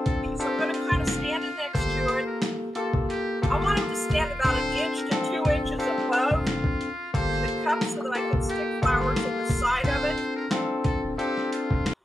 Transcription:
0.00 0.35 C4 loud
0.00 0.35 D4 medium
0.00 0.35 F4 medium
0.00 0.35 A4 loud
0.06 0.23 A4 medium
0.06 kick loud
0.06 closed hi-hat medium
0.25 0.38 D1 medium
0.39 1.49 C4 medium
0.39 1.49 D4 medium
0.39 1.49 F4 medium
0.39 0.70 G4 medium
0.39 1.49 A4 loud
0.39 closed hi-hat medium
0.59 snare soft
0.74 1.71 F4 medium
0.74 closed hi-hat medium
0.92 1.23 F1 medium
0.92 kick medium
1.07 snare loud
1.07 snare medium
1.07 closed hi-hat medium
1.42 open hi-hat soft
1.73 2.05 G1 loud
1.73 2.68 A#3 loud
1.73 2.68 F4 medium
1.73 2.68 G4 medium
1.73 2.68 A4 loud
1.73 2.23 C5 loud
1.73 kick loud
1.73 closed hi-hat medium
2.08 closed hi-hat medium
2.27 2.40 A#4 medium
2.42 snare loud
2.42 snare medium
2.42 closed hi-hat medium
2.75 3.38 A#3 medium
2.75 3.38 F4 medium
2.75 3.38 G4 medium
2.75 2.92 A4 medium
2.75 3.38 A4 loud
2.75 closed hi-hat medium
2.93 3.08 F1 medium
2.93 kick loud
3.10 3.40 G4 medium
3.10 closed hi-hat medium
3.42 3.74 G1 medium
3.42 4.21 A#3 medium
3.42 4.21 F4 medium
3.42 4.40 F4 medium
3.42 4.21 G4 medium
3.42 4.21 A4 loud
3.42 kick medium
3.42 closed hi-hat medium
3.62 snare soft
3.77 snare loud
3.77 snare medium
3.77 closed hi-hat medium
4.10 4.41 D#1 medium
4.10 kick medium
4.10 closed hi-hat medium
4.43 4.75 D1 loud
4.43 5.07 C4 medium
4.43 5.07 D4 medium
4.43 5.07 F4 medium
4.43 5.07 A4 loud
4.43 4.93 C5 loud
4.43 kick loud
4.43 closed hi-hat medium
4.78 closed hi-hat medium
4.97 5.10 A#4 medium
5.11 5.74 C4 loud
5.11 5.74 D4 medium
5.11 5.74 F4 medium
5.11 5.74 A4 loud
5.11 snare loud
5.11 snare medium
5.11 closed hi-hat medium
5.45 5.62 A4 medium
5.45 kick loud
5.45 closed hi-hat medium
5.64 5.78 D1 medium
5.79 6.88 C4 medium
5.79 6.88 D4 medium
5.79 6.88 F4 medium
5.79 6.10 G4 medium
5.79 6.88 A4 loud
5.79 closed hi-hat medium
5.98 snare soft
6.12 7.09 F4 medium
6.12 closed hi-hat medium
6.31 6.62 F1 medium
6.31 kick medium
6.47 snare loud
6.47 snare medium
6.47 closed hi-hat medium
6.64 kick medium
6.81 closed hi-hat medium
7.14 7.45 G1 loud
7.14 8.08 A#3 loud
7.14 8.08 F4 medium
7.14 8.08 G4 medium
7.14 8.08 A4 loud
7.14 7.63 C5 loud
7.14 kick loud
7.14 closed hi-hat medium
7.48 closed hi-hat medium
7.67 7.80 A#4 medium
7.81 snare loud
7.81 snare medium
7.81 closed hi-hat medium
8.15 8.78 A#3 medium
8.15 8.78 F4 medium
8.15 8.78 G4 medium
8.15 8.32 A4 medium
8.15 8.78 A4 loud
8.15 closed hi-hat medium
8.33 8.47 F1 medium
8.33 kick loud
8.49 8.79 G4 medium
8.49 closed hi-hat medium
8.82 9.13 G1 medium
8.82 9.60 A#3 medium
8.82 9.61 F4 medium
8.82 9.80 F4 medium
8.82 9.61 G4 medium
8.82 9.61 A4 loud
8.82 kick loud
8.82 closed hi-hat medium
9.01 snare soft
9.16 snare loud
9.16 snare medium
9.16 closed hi-hat medium
9.49 9.80 D#1 medium
9.49 kick medium
9.49 closed hi-hat medium
9.83 10.14 D1 loud
9.83 10.46 C4 medium
9.83 10.46 D4 medium
9.83 10.46 F4 medium
9.83 10.46 A4 loud
9.83 10.33 C5 loud
9.83 kick loud
9.83 closed hi-hat medium
10.18 closed hi-hat medium
10.36 10.50 A#4 medium
10.50 11.13 C4 loud
10.50 11.13 D4 medium
10.50 11.13 F4 medium
10.50 11.13 A4 loud
10.50 snare loud
10.50 snare medium
10.50 closed hi-hat medium
10.84 11.01 A4 medium
10.84 kick loud
10.84 closed hi-hat medium
11.03 11.17 D1 medium
11.18 11.94 C4 medium
11.18 11.94 D4 medium
11.18 11.94 F4 medium
11.18 11.49 G4 medium
11.18 11.94 A4 loud
11.18 closed hi-hat medium
11.37 snare soft
11.52 11.94 F4 medium
11.52 closed hi-hat medium
11.71 11.94 F1 medium
11.71 kick medium
11.86 snare loud
11.86 snare medium
11.86 closed hi-hat medium

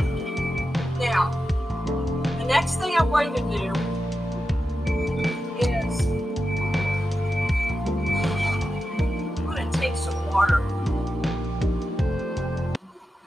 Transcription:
0.00 0.15 F1 medium
0.00 1.82 F3 medium
0.00 1.83 A3 medium
0.00 1.83 C4 medium
0.00 1.83 D4 medium
0.00 2.97 A4 medium
0.00 1.84 A4 medium
0.00 2.97 F5 medium
0.00 5.96 C6 medium
0.00 2.97 D6 medium
0.00 kick loud
0.00 closed hi-hat medium
0.20 closed hi-hat soft
0.37 0.53 F1 medium
0.37 closed hi-hat medium
0.57 1.44 F1 medium
0.57 closed hi-hat medium
0.75 snare loud
0.75 closed hi-hat soft
0.95 closed hi-hat soft
1.12 closed hi-hat medium
1.33 closed hi-hat soft
1.49 kick loud
1.49 closed hi-hat medium
1.69 1.87 A1 medium
1.69 closed hi-hat soft
1.85 2.08 C2 medium
1.85 2.94 F3 medium
1.85 2.95 A3 medium
1.85 2.95 C4 medium
1.85 2.96 D4 medium
1.85 2.96 A4 loud
1.85 closed hi-hat medium
2.07 2.56 F1 medium
2.07 closed hi-hat medium
2.25 snare loud
2.25 closed hi-hat soft
2.45 closed hi-hat soft
2.62 2.78 F1 medium
2.62 closed hi-hat medium
2.82 closed hi-hat soft
2.98 3.22 F3 medium
2.98 3.22 A#3 medium
2.98 8.96 A#3 medium
2.98 3.22 C4 medium
2.98 3.22 D4 medium
2.98 3.22 A#4 loud
2.98 5.97 D5 medium
2.98 8.96 A5 medium
2.98 kick loud
2.98 closed hi-hat medium
3.20 closed hi-hat soft
3.36 3.53 A#1 medium
3.36 closed hi-hat medium
3.57 4.43 A#1 medium
3.57 closed hi-hat medium
3.75 snare loud
3.75 closed hi-hat soft
3.95 closed hi-hat soft
4.12 closed hi-hat medium
4.32 closed hi-hat soft
4.49 5.00 D2 medium
4.49 kick loud
4.49 closed hi-hat soft
4.69 closed hi-hat soft
4.86 5.57 F3 medium
4.86 5.58 A#3 medium
4.86 5.58 C4 medium
4.86 5.58 D4 medium
4.86 5.58 A4 loud
4.86 kick medium
4.86 closed hi-hat medium
5.07 5.21 F1 medium
5.07 closed hi-hat medium
5.24 snare loud
5.24 closed hi-hat medium
5.44 closed hi-hat soft
5.60 5.78 F1 medium
5.60 5.95 F3 medium
5.60 5.95 A#3 medium
5.60 5.95 C4 medium
5.60 5.95 D4 medium
5.60 5.95 A4 loud
5.60 kick loud
5.60 closed hi-hat medium
5.82 5.96 A#1 loud
5.82 closed hi-hat soft
5.97 6.15 G1 medium
5.97 7.82 G3 medium
5.97 7.82 A#3 medium
5.97 7.83 C4 medium
5.97 7.83 F4 medium
5.97 7.83 A4 medium
5.97 8.97 F5 medium
5.97 8.97 C6 medium
5.97 kick loud
5.97 closed hi-hat medium
6.19 closed hi-hat soft
6.36 6.53 G1 medium
6.36 closed hi-hat loud
6.57 7.44 G1 medium
6.57 closed hi-hat medium
6.74 snare loud
6.74 closed hi-hat soft
6.94 closed hi-hat soft
7.12 closed hi-hat medium
7.32 closed hi-hat soft
7.49 kick loud
7.49 closed hi-hat medium
7.69 7.87 A#1 medium
7.69 closed hi-hat soft
7.85 8.08 D2 medium
7.85 8.95 G3 loud
7.85 8.95 A#3 medium
7.85 8.95 C4 medium
7.85 8.96 F4 medium
7.85 8.96 A4 loud
7.85 closed hi-hat medium
8.07 8.56 G1 medium
8.07 closed hi-hat soft
8.24 snare loud
8.24 closed hi-hat medium
8.44 closed hi-hat soft
8.61 8.78 G1 medium
8.61 closed hi-hat medium
8.81 closed hi-hat soft
8.98 9.21 F3 medium
8.98 9.22 A#3 medium
8.98 9.22 D4 medium
8.98 9.22 D#4 medium
8.98 12.76 F4 medium
8.98 9.22 A#4 loud
8.98 11.97 G5 medium
8.98 11.97 D6 medium
8.98 kick loud
8.98 closed hi-hat soft
9.19 closed hi-hat soft
9.37 9.53 D#2 medium
9.37 closed hi-hat medium
9.56 10.43 D#2 medium
9.56 closed hi-hat soft
9.74 snare loud
9.74 closed hi-hat soft
9.94 closed hi-hat soft
10.11 closed hi-hat medium
10.32 closed hi-hat soft
10.49 10.88 G2 medium
10.49 kick loud
10.49 closed hi-hat soft
10.69 closed hi-hat soft
10.85 11.75 A#1 medium
10.85 11.57 F3 medium
10.85 11.57 A#3 medium
10.85 11.57 D4 medium
10.85 11.58 D#4 medium
10.85 11.58 G4 loud
10.85 kick medium
10.85 closed hi-hat medium
11.07 closed hi-hat soft
11.24 snare loud
11.24 closed hi-hat soft
11.44 closed hi-hat soft
11.61 11.95 F3 medium
11.61 11.95 A#3 medium
11.61 11.95 D4 medium
11.61 11.95 D#4 medium
11.61 11.96 G4 loud
11.61 kick loud
11.61 closed hi-hat medium
11.82 closed hi-hat soft
11.98 12.15 F1 medium
11.98 12.76 F3 medium
11.98 12.76 A3 medium
11.98 12.76 C4 medium
11.98 12.76 D4 medium
11.98 12.76 A4 medium
11.98 12.70 C5 loud
11.98 12.76 D5 medium
11.98 12.76 A5 medium
11.98 12.76 C6 medium
11.98 kick loud
11.98 closed hi-hat soft
12.19 closed hi-hat soft
12.37 12.53 F1 medium
12.37 closed hi-hat medium
12.57 12.76 F1 medium
12.57 closed hi-hat soft

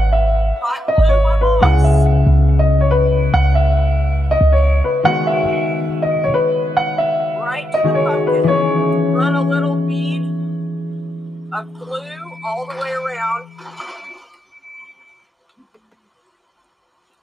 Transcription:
0.00 0.53 G#1 loud
0.00 0.10 F#5 medium
0.13 0.84 E5 medium
0.88 1.07 D#5 medium
0.98 1.60 G#1 loud
1.09 1.39 C#5 medium
1.41 1.60 B4 medium
1.60 2.24 C#2 loud
1.60 5.10 C#3 medium
1.60 5.03 G#3 medium
1.60 5.01 B3 medium
1.60 5.02 E4 medium
1.60 1.82 F#5 loud
1.65 5.02 G#4 medium
1.84 2.56 E5 medium
2.27 3.30 C#2 loud
2.59 2.78 D#5 medium
2.81 2.90 C#5 medium
2.91 3.31 B4 loud
3.34 4.37 C#2 loud
3.34 3.53 F#5 loud
3.55 4.27 E5 medium
4.31 4.50 D#5 medium
4.41 4.82 C#2 loud
4.52 4.82 C#5 medium
4.84 5.03 B4 medium
5.03 7.82 D#3 medium
5.03 7.83 G#3 medium
5.03 7.84 B3 medium
5.03 7.80 F#4 medium
5.03 5.24 F#5 loud
5.08 7.81 G#4 medium
5.27 5.98 E5 medium
6.02 6.21 D#5 medium
6.24 6.33 C#5 medium
6.34 6.74 B4 medium
6.77 6.96 F#5 medium
6.98 7.70 E5 medium
7.74 7.93 D#5 medium
7.83 8.53 D#3 medium
7.83 8.53 G#3 soft
7.83 8.46 B3 medium
7.83 10.29 F#4 soft
7.83 8.52 G#4 medium
7.95 8.25 C#5 medium
8.27 8.46 B4 medium
8.43 13.09 E3 medium
8.43 13.12 B3 medium
8.48 13.15 C#4 medium
8.48 9.73 C#5 medium
8.53 13.19 G#4 medium

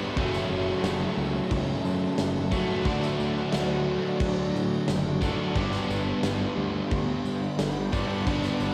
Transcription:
0.00 0.15 G2 medium
0.00 0.16 D3 medium
0.00 0.15 G3 medium
0.00 0.16 G3 medium
0.00 0.15 B3 medium
0.00 0.16 B3 medium
0.00 0.14 D4 loud
0.00 0.15 D4 medium
0.00 0.13 G4 medium
0.00 0.15 G4 medium
0.00 2.82 E5 medium
0.00 0.13 B5 medium
0.00 tambourine soft
0.15 0.38 F#1 loud
0.15 1.15 F#2 loud
0.15 2.50 F#2 loud
0.15 1.16 C#3 loud
0.15 2.50 C#3 loud
0.15 1.18 F#3 loud
0.15 2.53 F#3 loud
0.15 2.51 A3 loud
0.15 1.18 A3 loud
0.15 2.51 C#4 loud
0.15 5.52 F#4 medium
0.15 2.51 F#4 loud
0.15 2.84 A5 medium
0.15 kick loud
0.15 crash medium
0.20 1.16 C#4 loud
0.34 snare soft
0.34 tambourine medium
0.50 0.72 F#1 medium
0.68 tambourine soft
0.83 1.05 F#1 loud
0.83 snare loud
0.83 tambourine loud
0.83 crash medium
1.02 tambourine soft
1.17 1.39 C#2 medium
1.17 2.86 F#2 medium
1.17 2.84 C#3 medium
1.17 2.86 F#3 medium
1.17 2.84 A3 medium
1.17 2.84 C#4 medium
1.51 1.73 C#2 loud
1.51 kick loud
1.51 crash medium
1.85 2.07 F#2 medium
1.85 tambourine medium
2.18 2.62 F#1 medium
2.18 snare loud
2.18 tambourine loud
2.18 crash medium
2.51 2.85 F#2 medium
2.51 2.85 C#3 medium
2.51 2.84 F#3 medium
2.51 2.84 A3 medium
2.51 2.84 C#4 loud
2.51 2.87 F#4 medium
2.51 kick medium
2.51 tambourine medium
2.85 3.07 D2 medium
2.85 3.85 D3 loud
2.85 5.20 D3 medium
2.85 3.88 F#3 loud
2.85 5.23 F#3 loud
2.85 5.20 A3 medium
2.85 3.85 A3 loud
2.85 5.22 D4 loud
2.85 5.21 F#4 loud
2.85 5.54 D5 medium
2.85 5.54 C#6 medium
2.85 kick loud
2.85 tambourine soft
2.85 crash medium
2.89 3.85 D4 loud
3.02 snare soft
3.02 tambourine medium
3.19 3.41 D2 loud
3.19 tambourine medium
3.38 tambourine soft
3.52 3.97 D2 medium
3.52 snare loud
3.52 tambourine loud
3.52 crash medium
3.86 5.54 D3 medium
3.86 5.57 F#3 medium
3.86 5.54 A3 medium
3.86 5.58 D4 medium
4.05 tambourine soft
4.20 4.42 D2 loud
4.20 kick loud
4.20 tambourine soft
4.20 crash medium
4.53 4.76 A2 medium
4.53 tambourine medium
4.73 tambourine soft
4.88 5.32 F#1 medium
4.88 snare loud
4.88 tambourine loud
4.88 crash medium
5.07 tambourine soft
5.21 5.54 D3 medium
5.21 5.56 F#3 medium
5.21 5.54 A3 medium
5.21 5.56 D4 medium
5.21 5.57 F#4 loud
5.21 kick loud
5.21 tambourine medium
5.54 5.77 G1 loud
5.54 7.90 G2 medium
5.54 6.60 G2 medium
5.54 7.90 D3 loud
5.54 6.55 D3 loud
5.54 7.90 G3 loud
5.54 6.58 G3 loud
5.54 7.90 B3 medium
5.54 7.91 D4 loud
5.54 8.74 G4 medium
5.54 7.90 G4 loud
5.54 8.74 F#5 medium
5.54 8.74 B5 medium
5.54 kick loud
5.54 crash medium
5.58 6.57 B3 loud
5.58 6.56 D4 loud
5.73 snare soft
5.73 tambourine medium
5.89 6.11 G1 loud
5.89 tambourine medium
6.23 6.45 G1 medium
6.23 snare loud
6.23 tambourine loud
6.23 crash medium
6.41 tambourine soft
6.56 6.79 D2 medium
6.56 8.24 G2 medium
6.56 8.25 D3 medium
6.56 8.25 G3 medium
6.56 8.24 B3 loud
6.56 8.24 D4 loud
6.91 7.13 D2 loud
6.91 kick loud
6.91 crash medium
7.24 7.47 G2 medium
7.24 tambourine medium
7.43 tambourine soft
7.58 8.02 G1 medium
7.58 snare loud
7.58 tambourine loud
7.58 crash medium
7.91 8.24 G2 medium
7.91 8.25 D3 medium
7.91 8.25 G3 medium
7.91 8.25 B3 medium
7.91 8.24 D4 medium
7.91 8.24 G4 medium
7.91 kick loud
7.91 tambourine medium
8.10 tambourine soft
8.25 8.48 G1 loud
8.25 8.74 G2 loud
8.25 8.74 G2 medium
8.25 8.74 D3 loud
8.25 8.74 G3 loud
8.25 8.74 B3 loud
8.25 8.74 D4 loud
8.25 8.74 G4 loud
8.25 kick loud
8.25 crash medium
8.29 8.74 D4 loud
8.44 snare soft
8.44 tambourine medium
8.60 8.74 G1 loud
8.60 tambourine medium

